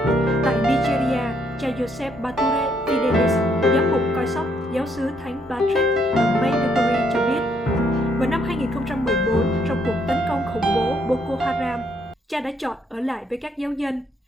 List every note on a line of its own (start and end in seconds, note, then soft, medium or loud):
0.04 3.10 C2 soft
0.04 3.10 C3 soft
0.04 3.09 E3 soft
0.04 3.09 G3 soft
0.04 0.32 A#4 medium
0.09 3.12 A#3 soft
0.09 2.86 D4 medium
0.27 0.55 C5 medium
0.43 0.62 D5 medium
0.64 0.79 F5 medium
0.84 1.15 E5 medium
2.38 2.87 A4 medium
2.38 2.85 D5 medium
2.38 2.87 E5 medium
2.38 2.87 A5 medium
2.87 3.10 D4 medium
2.87 3.10 A4 medium
2.87 3.10 A#4 medium
2.87 3.10 D5 medium
3.10 6.14 F2 medium
3.10 6.14 E3 soft
3.10 6.15 G3 medium
3.10 6.15 A3 medium
3.14 3.63 E4 medium
3.14 3.62 A4 medium
3.14 3.61 C5 medium
3.14 3.63 E5 medium
3.63 4.58 C4 medium
3.63 4.58 G4 medium
3.63 4.58 A4 medium
3.63 4.58 C5 medium
5.60 5.87 G4 medium
5.76 5.94 C5 medium
5.96 6.11 E5 medium
6.13 7.71 G2 medium
6.13 7.71 D3 medium
6.13 7.72 F3 soft
6.13 7.72 A#3 medium
6.13 6.41 F5 loud
6.35 6.64 A4 medium
6.52 6.72 D5 medium
6.76 6.90 F5 loud
6.94 7.20 E5 medium
7.15 7.33 A#4 medium
7.66 9.30 C2 medium
7.66 9.32 C3 medium
7.73 9.31 E3 medium
7.73 9.36 A#3 medium
9.07 9.82 C5 medium
9.32 12.14 F2 soft
9.32 10.61 E3 soft
9.32 10.64 G3 soft
9.32 12.14 A3 medium
9.85 10.09 E5 medium
10.08 10.66 F5 medium
10.62 12.14 E3 soft
10.62 12.14 G3 soft
10.62 11.38 G5 loud
11.40 12.14 F5 medium